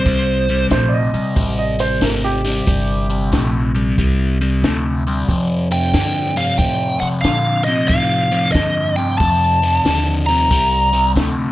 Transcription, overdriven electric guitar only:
0.06 0.45 C3 medium
0.06 0.45 G3 medium
0.50 0.70 C3 medium
0.50 0.70 G3 medium
0.72 1.10 C3 medium
0.72 1.10 A3 medium
1.14 1.34 C3 medium
1.14 1.34 G3 medium
1.36 1.75 C3 medium
1.36 1.75 G3 medium
1.79 2.00 C3 medium
1.79 2.00 G3 medium
2.02 2.41 C3 medium
2.02 2.41 A3 medium
2.45 2.65 C3 medium
2.45 2.65 G3 medium
2.67 3.05 C3 medium
2.67 3.06 G3 medium
3.10 3.30 C3 medium
3.10 3.30 G3 medium
3.32 3.71 C3 medium
3.32 3.71 A3 medium
3.75 3.95 C3 medium
3.75 3.95 G3 medium
3.98 4.37 C3 medium
3.98 4.37 G3 medium
4.41 4.61 C3 medium
4.41 4.61 G3 medium
4.64 5.02 C3 medium
4.64 5.02 A3 medium
5.07 5.27 C3 medium
5.07 5.27 G3 medium
5.29 5.67 F2 medium
5.29 5.67 C3 medium
5.71 5.91 F2 medium
5.71 5.92 C3 medium
5.94 6.32 F2 medium
5.94 6.32 D3 medium
6.36 6.57 F2 medium
6.36 6.57 C3 medium
6.59 6.97 F2 medium
6.59 6.98 C3 medium
7.01 7.22 F2 medium
7.01 7.22 C3 medium
7.25 7.63 F2 medium
7.25 7.63 D3 medium
7.67 7.87 F2 medium
7.67 7.88 C3 medium
7.88 8.27 F2 medium
7.88 8.28 C3 medium
8.31 8.52 F2 medium
8.31 8.52 C3 medium
8.54 8.93 F2 medium
8.54 8.93 D3 medium
8.98 9.18 F2 medium
8.98 9.18 C3 medium
9.20 9.59 F2 medium
9.20 9.59 C3 medium
9.62 9.83 F2 medium
9.62 9.83 C3 medium
9.86 10.24 F2 medium
9.86 10.24 D3 medium
10.29 10.49 F2 medium
10.29 10.49 C3 medium
10.50 10.89 C3 medium
10.50 10.89 G3 medium
10.93 11.14 C3 medium
10.93 11.14 G3 medium
11.15 11.51 C3 medium
11.15 11.51 A3 medium

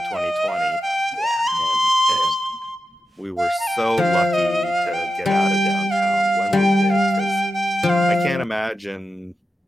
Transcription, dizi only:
0.00 0.18 G5 medium
0.16 0.50 D#5 medium
0.48 0.79 F5 medium
0.82 1.16 G5 medium
1.14 1.49 A#5 medium
1.48 2.74 C6 medium
3.37 3.59 F5 medium
3.60 3.69 A#5 medium
3.68 4.02 G5 medium
4.00 4.35 F5 medium
4.33 4.65 D#5 medium
4.64 4.95 F5 medium
4.94 5.26 G5 medium
5.27 5.92 G5 medium
5.91 6.59 F5 medium
6.57 6.92 G5 medium
6.90 7.21 F5 medium
7.20 7.52 G5 medium
7.54 7.91 G5 medium
7.89 8.26 F5 medium

